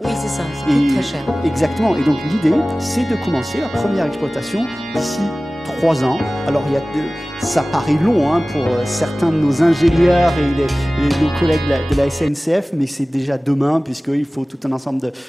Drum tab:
CC |------|------|------|------|
HH |------|------|------|------|
SD |------|------|------|------|
BD |------|------|------|------|

CC |x-----|
HH |-xxxxx|
SD |---o--|
BD |o----o|